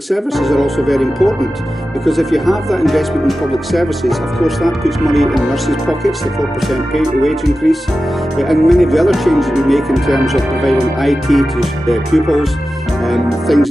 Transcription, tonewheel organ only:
0.34 2.82 D3 soft
0.34 2.82 A#3 soft
0.34 2.82 C4 soft
0.34 2.82 C5 medium
2.85 4.11 F3 medium
2.85 4.11 A3 medium
2.85 4.11 D#4 soft
2.85 4.12 G4 medium
4.10 5.35 A#3 soft
4.10 5.36 D4 soft
4.10 5.36 G#4 medium
4.10 4.17 A4 soft
4.17 5.40 D5 medium
4.96 6.17 F4 soft
4.96 6.26 C5 medium
5.36 5.92 A#3 soft
5.36 5.93 C4 soft
5.36 5.93 D4 medium
6.20 7.42 D4 medium
6.20 7.42 F4 medium
6.20 7.01 A#4 medium
7.06 7.41 A4 medium
7.40 7.47 B4 soft
7.48 7.90 C5 medium
7.87 9.94 C3 medium
7.87 9.93 F3 medium
7.87 9.09 G3 soft
7.87 9.09 A3 soft
7.87 9.10 D#4 medium
7.87 9.96 F4 medium
9.13 10.34 G#3 soft
9.13 10.35 D4 soft
9.97 11.18 F4 medium
9.97 11.26 C5 medium
9.97 11.18 G5 medium
10.37 10.94 F3 soft
10.37 10.93 G3 soft
10.37 10.94 D5 medium
11.23 12.44 F4 medium
11.23 12.44 G4 medium
11.23 11.97 A#4 medium
11.63 12.01 F3 soft
11.63 12.02 G3 soft
11.63 12.02 D5 soft
11.98 12.05 A#4 medium
12.05 12.48 A4 medium
12.47 12.90 C5 medium
12.89 13.65 G3 medium
12.89 13.65 A#3 medium
12.89 13.65 C4 medium
12.89 13.65 D#4 medium
12.89 13.65 F4 medium

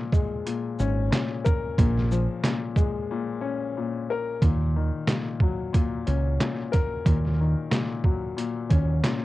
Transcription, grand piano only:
0.00 0.46 A#2 loud
0.00 2.10 F3 medium
0.13 2.75 G#3 medium
0.46 1.09 A#2 medium
0.80 3.40 C#4 medium
1.11 1.77 A#2 medium
1.45 4.09 A#4 medium
1.78 2.42 A#2 medium
2.12 4.42 F3 medium
2.44 3.10 A#2 medium
2.77 4.42 G#3 medium
3.11 3.75 A#2 medium
3.41 4.41 C#4 medium
3.77 4.41 A#2 medium
4.10 4.43 A#4 medium
4.42 5.07 A#2 medium
4.76 7.39 D#3 medium
5.09 5.71 A#2 medium
5.41 8.02 F#3 medium
5.73 6.39 A#2 medium
6.06 8.68 C#4 medium
6.40 7.04 A#2 medium
6.72 9.24 A#4 medium
7.05 7.69 A#2 medium
7.40 9.24 D#3 medium
7.70 8.35 A#2 medium
8.04 9.24 F#3 medium
8.37 9.03 A#2 medium
8.69 9.24 C#4 medium
9.05 9.24 A#2 medium

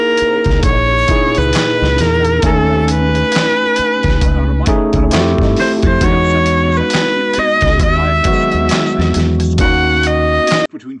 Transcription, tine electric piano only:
0.00 2.44 A#3 medium
0.00 1.10 D#4 medium
0.00 0.10 E4 medium
0.00 0.10 G#4 loud
1.09 2.36 A#2 medium
1.09 2.36 D#4 medium
1.09 2.36 E4 medium
1.09 2.37 G#4 medium
2.43 4.12 A3 medium
2.43 4.13 C#4 medium
2.43 4.13 D#4 medium
2.43 4.13 G#5 medium
4.67 5.11 A3 medium
4.67 5.12 C#4 medium
4.67 5.12 D#4 medium
4.67 5.13 G#4 medium
5.12 5.96 A3 medium
5.12 5.97 C4 medium
5.12 5.97 E4 medium
5.12 5.21 F#4 medium
5.20 6.01 G4 medium
6.02 7.71 G#3 medium
6.02 7.71 B3 medium
6.02 7.71 D#4 medium
6.02 7.72 F#4 medium
8.25 9.53 D#3 medium
8.25 8.33 F#3 medium
8.25 9.53 B3 medium
8.25 9.53 F#4 medium
8.32 9.55 G#3 medium
9.60 10.66 A#3 medium
9.60 10.66 C#4 medium
9.60 10.66 D#4 medium
9.60 10.66 F#4 medium

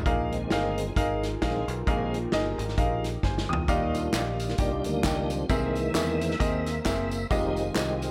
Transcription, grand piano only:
0.06 0.73 A#2 medium
0.06 0.33 D#4 medium
0.06 0.33 G#4 medium
0.06 0.34 A#4 medium
0.06 0.34 F5 loud
0.52 0.79 D#4 medium
0.52 0.79 G#4 medium
0.52 0.79 A#4 medium
0.52 0.79 F5 medium
0.96 1.24 D#4 medium
0.96 1.24 G#4 medium
0.96 1.24 A#4 medium
0.96 1.24 F5 medium
1.42 1.69 D#4 medium
1.42 1.69 G#4 medium
1.42 1.70 A#4 medium
1.42 1.70 F5 medium
1.87 2.55 A#2 medium
1.87 2.15 D#4 medium
1.87 2.15 G#4 medium
1.87 2.15 A#4 medium
1.87 2.15 F5 medium
2.33 2.60 D#4 medium
2.33 2.60 G#4 medium
2.33 2.60 A#4 medium
2.33 2.60 D#5 medium
2.78 3.05 D#4 medium
2.78 3.05 G#4 medium
2.78 3.05 A#4 medium
2.78 3.05 F5 medium
3.23 3.48 C5 soft
3.23 3.48 G#5 medium
3.49 3.92 G5 medium
3.49 3.92 D#6 medium
3.68 4.36 D#3 medium
3.68 3.96 D#4 loud
3.68 3.96 G4 medium
3.68 3.96 D5 medium
3.68 3.96 F5 loud
4.13 4.41 D#4 medium
4.13 4.41 G4 medium
4.13 4.41 D5 medium
4.13 4.41 F5 medium
4.59 4.86 D#4 medium
4.59 4.86 G4 medium
4.59 4.87 D5 medium
4.59 4.87 G5 medium
5.04 5.32 D#4 medium
5.04 5.32 G4 medium
5.04 5.32 D5 medium
5.04 5.32 G5 medium
5.50 6.17 C3 medium
5.50 5.77 C4 loud
5.50 5.77 G#4 medium
5.50 5.77 A#4 medium
5.50 5.77 E5 loud
5.94 6.22 C4 medium
5.94 6.22 G#4 medium
5.94 6.22 A#4 medium
5.94 6.22 E5 medium
6.39 6.67 C4 medium
6.39 6.67 G#4 medium
6.39 6.67 A#4 medium
6.39 6.68 D#5 medium
6.85 7.13 C4 medium
6.85 7.13 G#4 medium
6.85 7.13 A#4 medium
6.85 7.13 E5 medium
7.31 7.58 G#3 loud
7.31 7.58 F4 medium
7.31 7.58 G4 medium
7.31 7.58 D#5 loud
7.76 8.03 G#3 medium
7.76 8.03 F4 medium
7.76 8.04 G4 medium
7.76 8.04 D#5 medium

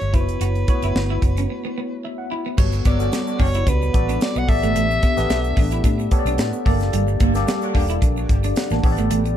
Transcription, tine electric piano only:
0.00 0.15 A3 medium
0.00 0.13 E4 medium
0.00 0.15 G4 medium
0.00 0.15 E5 medium
0.13 0.57 B3 medium
0.13 0.58 E4 medium
0.13 0.58 F#4 medium
0.13 0.21 C5 medium
0.21 0.61 C#5 medium
0.68 0.75 A3 medium
0.68 1.44 E4 medium
0.68 1.44 F#4 medium
0.68 1.44 C#5 medium
0.74 1.47 B3 medium
2.04 2.18 E5 medium
2.18 2.30 F#5 medium
2.31 2.56 B5 medium
2.57 2.86 B3 medium
2.57 2.86 F#4 medium
2.57 2.86 A4 medium
2.57 2.87 C#5 medium
3.00 3.65 B3 medium
3.00 3.65 F#4 medium
3.00 3.65 A4 medium
3.00 3.65 D5 medium
3.94 4.47 B3 medium
3.94 4.48 F#4 medium
3.94 4.47 A4 medium
3.94 4.48 D5 medium
4.48 5.03 B3 medium
4.48 5.03 G4 medium
4.48 5.03 A4 medium
4.48 5.03 D5 medium
5.17 5.82 B3 medium
5.17 5.82 G4 medium
5.17 5.82 A4 medium
5.17 5.83 B4 medium
6.11 6.66 B3 medium
6.11 6.65 G4 medium
6.11 6.65 A4 medium
6.11 6.19 C#5 medium
6.19 6.65 D5 medium
6.66 7.20 A#3 medium
6.66 7.20 G4 medium
6.66 7.20 A4 medium
6.66 7.21 D5 loud
7.35 8.00 A#3 medium
7.35 8.00 G4 medium
7.35 8.00 A4 medium
7.35 8.00 D5 medium
8.45 8.56 D5 medium
8.57 8.71 F#5 medium
8.72 8.97 A5 medium
8.84 9.37 B3 medium
8.84 9.37 G4 medium
8.84 9.37 A4 medium
8.84 8.91 C#5 medium
8.92 9.37 D5 loud

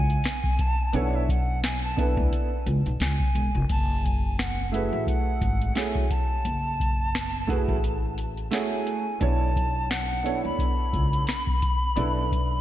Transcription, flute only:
0.00 0.62 G#5 loud
0.61 0.97 A5 loud
0.95 1.17 F#5 medium
1.15 1.32 E5 medium
1.30 1.63 F#5 medium
1.64 1.82 G#5 loud
1.84 2.16 A5 medium
3.01 3.66 G#5 loud
3.71 4.06 A5 medium
4.04 4.40 G#5 medium
4.39 4.74 F#5 medium
4.73 5.09 E5 medium
5.07 5.78 F#5 loud
5.77 6.13 G#5 medium
6.11 8.27 A5 loud
8.52 9.23 G#5 loud
9.21 9.92 A5 loud
9.90 10.44 F#5 loud
10.45 12.61 B5 loud

